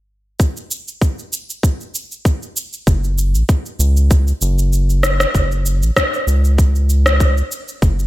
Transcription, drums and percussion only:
0.40 kick medium
0.40 shaker soft
0.57 shaker soft
0.71 shaker medium
0.88 shaker soft
1.02 kick medium
1.02 shaker soft
1.19 shaker soft
1.33 shaker medium
1.50 shaker soft
1.63 kick medium
1.63 shaker soft
1.81 shaker soft
1.95 shaker medium
2.12 shaker soft
2.25 kick loud
2.25 shaker soft
2.42 shaker soft
2.57 shaker medium
2.73 shaker soft
2.87 kick loud
2.87 shaker soft
3.04 shaker soft
3.18 shaker medium
3.35 shaker soft
3.49 kick loud
3.49 shaker soft
3.66 shaker soft
3.80 shaker medium
3.97 shaker soft
4.11 kick medium
4.11 shaker soft
4.27 shaker soft
4.42 shaker medium
4.58 shaker soft
4.73 shaker soft
4.90 shaker soft
5.03 cross-stick medium
5.03 shaker medium
5.20 cross-stick medium
5.20 shaker soft
5.35 kick medium
5.35 shaker soft
5.52 shaker soft
5.66 shaker medium
5.83 shaker soft
5.97 kick loud
5.97 cross-stick medium
5.97 shaker soft
6.14 shaker soft
6.28 shaker medium
6.45 shaker soft
6.58 kick medium
6.58 shaker soft
6.75 shaker soft
6.90 shaker medium
7.06 cross-stick medium
7.06 shaker soft
7.20 kick loud
7.20 shaker soft
7.37 shaker soft
7.52 shaker medium
7.68 shaker soft
7.82 kick loud
7.82 shaker soft
7.99 shaker soft

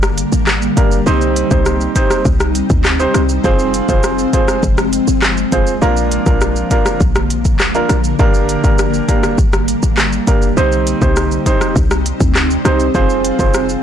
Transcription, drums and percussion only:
0.03 cross-stick loud
0.03 shaker medium
0.18 closed hi-hat medium
0.18 shaker medium
0.32 shaker medium
0.47 cross-stick loud
0.47 clap medium
0.47 shaker medium
0.62 shaker soft
0.77 kick loud
0.77 closed hi-hat medium
0.77 shaker medium
0.91 shaker medium
1.07 shaker medium
1.21 shaker medium
1.36 closed hi-hat medium
1.36 shaker medium
1.51 kick medium
1.51 shaker medium
1.66 cross-stick medium
1.66 shaker medium
1.81 shaker soft
1.96 kick medium
1.96 closed hi-hat medium
1.96 shaker medium
2.10 cross-stick loud
2.10 shaker medium
2.25 kick medium
2.25 shaker medium
2.40 cross-stick medium
2.40 shaker medium
2.55 closed hi-hat medium
2.55 shaker medium
2.70 kick loud
2.70 shaker medium
2.85 cross-stick medium
2.85 clap medium
2.85 shaker medium
3.00 shaker soft
3.14 cross-stick medium
3.14 closed hi-hat medium
3.14 shaker medium
3.29 shaker medium
3.44 kick loud
3.44 shaker medium
3.59 shaker medium
3.74 closed hi-hat medium
3.74 shaker medium
3.89 kick loud
3.89 shaker medium
4.03 cross-stick medium
4.03 shaker medium
4.18 shaker soft
4.33 kick medium
4.33 closed hi-hat medium
4.33 shaker medium
4.48 cross-stick medium
4.48 shaker medium
4.63 kick medium
4.63 shaker medium
4.78 cross-stick loud
4.78 shaker medium
4.93 closed hi-hat medium
4.93 shaker medium
5.07 shaker medium
5.22 cross-stick medium
5.22 clap medium
5.22 shaker medium
5.37 shaker soft
5.52 kick loud
5.52 closed hi-hat medium
5.52 shaker medium
5.67 shaker medium
5.82 shaker medium
5.97 shaker medium
6.12 closed hi-hat medium
6.12 shaker medium
6.26 kick loud
6.26 shaker medium
6.41 cross-stick medium
6.41 shaker medium
6.56 shaker soft
6.71 kick medium
6.71 closed hi-hat medium
6.71 shaker medium
6.86 cross-stick loud
6.86 shaker medium
7.00 kick medium
7.00 shaker medium
7.15 cross-stick loud
7.15 shaker medium
7.30 closed hi-hat medium
7.30 shaker medium
7.45 kick medium
7.45 shaker medium
7.60 cross-stick medium
7.60 clap medium
7.60 shaker medium
7.75 shaker soft
7.89 cross-stick medium
7.89 closed hi-hat medium
7.89 shaker medium
8.04 shaker medium
8.19 kick loud
8.19 shaker medium
8.34 shaker medium
8.49 closed hi-hat medium
8.49 shaker medium
8.64 kick medium
8.64 shaker medium
8.79 cross-stick medium
8.79 shaker medium
8.94 shaker soft
9.09 kick medium
9.09 closed hi-hat medium
9.09 shaker medium
9.23 cross-stick loud
9.23 shaker medium
9.38 kick medium
9.38 shaker medium
9.53 cross-stick loud
9.53 shaker medium
9.68 closed hi-hat medium
9.68 shaker medium
9.83 shaker medium
9.97 cross-stick medium
9.97 clap medium
9.97 shaker medium
10.13 shaker soft
10.27 kick loud
10.27 closed hi-hat medium
10.27 shaker medium
10.42 shaker medium
10.57 shaker medium
10.72 shaker medium
10.87 closed hi-hat medium
10.87 shaker medium
11.02 kick medium
11.02 shaker medium
11.16 cross-stick medium
11.16 shaker medium
11.31 shaker soft
11.46 kick medium
11.46 closed hi-hat medium
11.46 shaker medium
11.61 cross-stick medium
11.61 shaker medium
11.76 kick medium
11.76 shaker medium
11.91 cross-stick loud
11.91 shaker medium
12.06 closed hi-hat medium
12.06 shaker medium
12.21 kick medium
12.21 shaker medium
12.35 cross-stick medium
12.35 clap medium
12.35 shaker medium
12.50 shaker soft
12.65 cross-stick medium
12.65 closed hi-hat medium
12.65 shaker medium
12.80 shaker medium
12.95 kick loud
12.95 shaker medium
13.10 shaker medium
13.25 closed hi-hat medium
13.25 shaker medium
13.39 kick loud
13.39 shaker medium
13.54 cross-stick medium
13.54 shaker medium
13.69 shaker soft

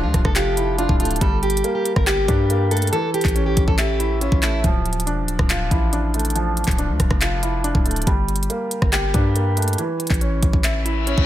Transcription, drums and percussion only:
0.14 kick loud
0.14 cross-stick medium
0.14 closed hi-hat medium
0.25 kick medium
0.25 cross-stick medium
0.36 clap loud
0.36 closed hi-hat medium
0.57 closed hi-hat medium
0.79 closed hi-hat medium
0.89 kick loud
1.00 closed hi-hat medium
1.05 closed hi-hat medium
1.11 closed hi-hat medium
1.16 closed hi-hat medium
1.21 kick loud
1.21 closed hi-hat medium
1.43 closed hi-hat soft
1.43 open hi-hat medium
1.50 closed hi-hat medium
1.57 closed hi-hat medium
1.64 closed hi-hat medium
1.85 closed hi-hat medium
1.96 kick medium
1.96 cross-stick medium
2.07 clap loud
2.07 closed hi-hat medium
2.28 kick medium
2.28 closed hi-hat medium
2.50 closed hi-hat medium
2.71 closed hi-hat medium
2.77 closed hi-hat medium
2.82 closed hi-hat medium
2.87 closed hi-hat medium
2.93 closed hi-hat medium
3.14 closed hi-hat medium
3.21 kick medium
3.21 clap medium
3.21 closed hi-hat medium
3.28 closed hi-hat medium
3.36 closed hi-hat medium
3.57 kick loud
3.57 closed hi-hat medium
3.68 kick medium
3.78 clap loud
3.78 closed hi-hat medium
4.00 closed hi-hat medium
4.21 closed hi-hat medium
4.32 kick loud
4.43 clap loud
4.43 closed hi-hat medium
4.64 kick loud
4.64 closed hi-hat medium
4.86 closed hi-hat soft
4.86 open hi-hat medium
4.93 closed hi-hat medium
5.00 closed hi-hat medium
5.07 closed hi-hat medium
5.28 closed hi-hat medium
5.39 kick medium
5.39 cross-stick medium
5.50 clap loud
5.50 closed hi-hat medium
5.71 kick medium
5.71 closed hi-hat medium
5.93 closed hi-hat medium
6.14 closed hi-hat medium
6.19 closed hi-hat medium
6.25 closed hi-hat medium
6.30 closed hi-hat medium
6.36 closed hi-hat medium
6.57 closed hi-hat soft
6.57 open hi-hat medium
6.64 kick medium
6.64 clap medium
6.64 closed hi-hat medium
6.71 closed hi-hat medium
6.79 closed hi-hat medium
7.00 kick loud
7.00 cross-stick medium
7.00 closed hi-hat medium
7.11 kick medium
7.11 cross-stick medium
7.21 clap loud
7.21 closed hi-hat medium
7.43 closed hi-hat medium
7.64 closed hi-hat medium
7.75 kick loud
7.86 closed hi-hat medium
7.91 closed hi-hat medium
7.96 closed hi-hat medium
8.02 closed hi-hat medium
8.07 kick loud
8.07 closed hi-hat medium
8.28 closed hi-hat medium
8.28 open hi-hat medium
8.36 closed hi-hat medium
8.43 closed hi-hat medium
8.50 closed hi-hat medium
8.71 closed hi-hat medium
8.82 kick medium
8.82 cross-stick medium
8.93 clap loud
8.93 closed hi-hat medium
9.14 kick medium
9.14 closed hi-hat medium
9.36 closed hi-hat medium
9.57 closed hi-hat medium
9.62 closed hi-hat medium
9.68 closed hi-hat medium
9.73 closed hi-hat medium
9.78 closed hi-hat medium
10.00 closed hi-hat medium
10.07 kick medium
10.07 clap medium
10.07 closed hi-hat medium
10.14 closed hi-hat medium
10.21 closed hi-hat medium
10.43 kick loud
10.43 closed hi-hat medium
10.53 kick medium
10.64 clap loud
10.64 closed hi-hat medium
10.86 closed hi-hat medium
11.07 closed hi-hat medium
11.18 kick medium

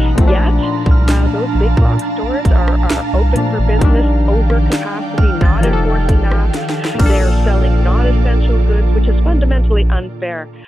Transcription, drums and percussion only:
0.18 kick loud
0.18 closed hi-hat medium
0.86 kick medium
1.09 snare loud
1.09 closed hi-hat medium
1.77 kick medium
1.99 closed hi-hat medium
2.45 kick medium
2.45 closed hi-hat medium
2.68 cross-stick loud
2.90 snare loud
2.90 closed hi-hat medium
3.36 closed hi-hat medium
3.81 kick loud
3.81 closed hi-hat medium
4.50 cross-stick medium
4.72 snare loud
4.72 closed hi-hat medium
5.18 kick medium
5.41 kick medium
5.63 closed hi-hat medium
6.09 kick medium
6.09 closed hi-hat medium
6.32 cross-stick medium
6.54 snare medium
6.54 closed hi-hat medium
6.69 snare medium
6.85 snare medium
7.00 kick loud
7.00 crash medium

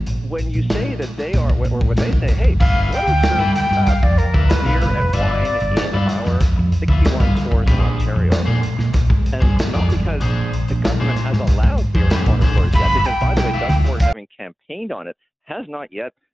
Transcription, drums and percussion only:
0.06 closed hi-hat medium
0.38 closed hi-hat medium
0.53 closed hi-hat soft
0.70 snare loud
0.70 closed hi-hat medium
1.02 snare soft
1.02 closed hi-hat medium
1.18 snare soft
1.33 kick medium
1.33 snare soft
1.33 closed hi-hat medium
1.50 kick medium
1.65 closed hi-hat medium
1.81 kick medium
1.97 snare medium
1.97 closed hi-hat medium
2.13 kick loud
2.28 kick medium
2.28 snare soft
2.28 closed hi-hat medium
2.44 kick medium
2.60 kick loud
2.60 crash loud
2.92 closed hi-hat medium
3.07 closed hi-hat medium
3.23 snare loud
3.23 closed hi-hat medium
3.56 snare soft
3.56 closed hi-hat medium
3.72 snare soft
3.86 kick medium
3.86 snare soft
3.86 closed hi-hat loud
4.03 kick medium
4.18 closed hi-hat medium
4.34 kick loud
4.50 snare loud
4.50 closed hi-hat loud
4.66 closed hi-hat medium
4.81 snare soft
4.81 closed hi-hat medium
5.13 closed hi-hat medium
5.45 closed hi-hat medium
5.60 closed hi-hat medium
5.76 snare loud
5.76 closed hi-hat medium
6.09 snare soft
6.09 closed hi-hat medium
6.25 snare soft
6.40 kick loud
6.40 snare soft
6.40 closed hi-hat loud
6.72 closed hi-hat medium
6.88 kick loud
7.05 snare loud
7.05 closed hi-hat medium
7.20 kick loud
7.20 closed hi-hat medium
7.37 snare soft
7.37 closed hi-hat medium
7.52 kick medium
7.68 kick loud
7.68 closed hi-hat medium
8.00 closed hi-hat medium
8.32 snare loud
8.32 closed hi-hat medium
8.63 closed hi-hat medium
8.79 snare soft
8.94 kick medium
8.94 snare soft
8.94 closed hi-hat loud
9.10 kick medium
9.26 closed hi-hat medium
9.42 kick loud
9.59 snare loud
9.59 closed hi-hat medium
9.74 closed hi-hat medium
9.90 snare soft
9.90 closed hi-hat medium
10.21 closed hi-hat medium
10.53 closed hi-hat medium
10.68 closed hi-hat medium
10.85 snare loud
10.85 closed hi-hat medium
11.16 snare soft
11.16 closed hi-hat medium
11.33 snare soft
11.47 kick medium
11.47 snare soft
11.47 closed hi-hat loud
11.63 kick medium
11.78 closed hi-hat medium
11.95 kick loud
12.10 snare loud
12.10 closed hi-hat medium
12.26 kick loud
12.26 closed hi-hat medium
12.41 kick medium
12.41 snare soft
12.41 open hi-hat medium
12.58 kick medium
12.73 kick loud
12.73 closed hi-hat medium
13.05 closed hi-hat medium
13.21 closed hi-hat medium
13.36 snare loud
13.36 closed hi-hat medium
13.69 snare soft
13.69 open hi-hat medium
13.85 snare soft
14.00 kick medium
14.00 snare soft
14.00 closed hi-hat loud

